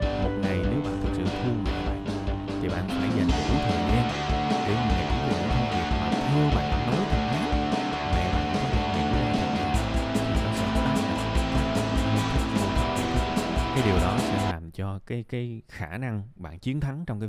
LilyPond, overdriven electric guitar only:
\new Staff \with { instrumentName = "Overdriven electric guitar" } { \time 4/4 \key d \mixolydian \tempo 4 = 149 <g b d'>8 <g d'>8 <g d'>8 <g d'>8 <g d'>8 <g d'>8 <g b d'>8 <g d'>8 | <g b d'>8 <g d'>8 <g d'>8 <g d'>8 <g d'>8 <g d'>8 <f c' f'>8 <f c'>8 | <d a d' fis'>8 <a d' fis'>4 <a d' fis'>8 <d a d' fis'>8 <a d' fis'>8 <d a d' fis'>8 <a d' fis'>8 | <d a d' fis'>8 <a d' fis'>4 <a d' fis'>8 <d a d' fis'>8 <a d' fis'>8 <d a d' fis'>8 <a d' fis'>8 |
<d a d' fis'>8 <a d' fis'>4 <a d' fis'>8 <d a d' fis'>8 <a d' fis'>8 <d a d' fis'>8 <a d' fis'>8 | <d a d' fis'>8 <a d' fis'>4 <a d' fis'>8 <d a d' fis'>8 <a d' fis'>8 <d a d' fis'>8 <a d' fis'>8 | <a, e a c' e'>8 <a c' e'>4 <a c' e'>8 <a, e a c' e'>8 <a c' e'>8 <e a c' e'>8 <a c' e'>8 | <a, e a c' e'>8 <a c' e'>4 <a c' e'>8 <a, e a c' e'>8 <a c' e'>8 <e a c' e'>8 <e, b, e g b e'>8 |
<e, b, e g b e'>8 <e g b e'>4 <e g b e'>8 <e, b, e g b e'>8 <e g b e'>8 <e g b e'>8 <e g b e'>8 | }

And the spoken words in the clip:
Một ngày nếu bạn thực sự thương mẹ bạn, thì bạn phải dành đủ thời gian để nghĩ về những thông điệp mà theo bạn nói thật ngắn, mẹ bạn có thể nghĩ ra thật dài, thì nó sẽ tác động tác động vô thức vô thức vô thức. Cái điều đó sẽ làm cho cái cái khả năng bạn chiến thắng trong cái